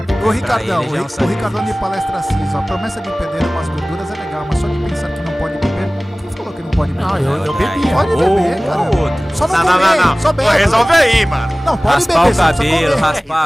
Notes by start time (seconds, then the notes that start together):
0.09 G2 G3 D4 F4 A4 A#4, kick, ride
0.46 ride
0.83 ride
1.19 A2 G3 D4 F4 A#4, snare, ride
1.57 G5, ride
1.93 G5, ride
2.30 G2 G5, kick, ride
2.67 F5, ride
3.04 D5, ride
3.40 E2 G3 D4 F4 A#4 C5, snare, ride
3.78 G4, ride
4.15 G4, ride
4.52 D2 A3 A#3 D4 F4, kick, ride
4.89 D4, ride
5.26 D4, ride
5.62 G2 G3 D4 F4 A#4, snare, ride
6.00 ride
6.36 ride
6.73 F2, kick, ride
7.09 ride
7.46 C6, ride
7.83 E2 G3 D4 F4 A#4 G5, snare, ride
8.04 C6
8.19 ride
8.23 G5
8.41 F5
8.57 D5, snare, ride
8.78 F5
8.92 D2 D3 C4 D4 F4 A4, kick, ride
8.97 D5
9.15 C5
9.30 A4, ride
9.67 F4, ride
10.04 A1 D3 C4 F4 A4, snare, ride
10.41 ride
10.77 G5, ride
11.13 C2, kick, ride
11.51 ride
11.87 ride
12.24 A#1 D3 C4 F4 A4, snare, ride
12.46 F5
12.61 ride
12.81 D5
12.98 snare, ride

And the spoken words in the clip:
que O pra Ricardão, ele já é um o, Ri- o Ricardão de palestra CIS, ó, a promessa de perder umas gorduras é legal, mas só de pensar que não pode beber, quem falou que não pode beber? Não, eu, eu Daí. bebia. Pode Ou beber, um cara. ou outro. Só não Não, não, comer, não, não. só bebe. Pô, Resolve aí, mano. Não, pode raspar beber, o cabelo, raspar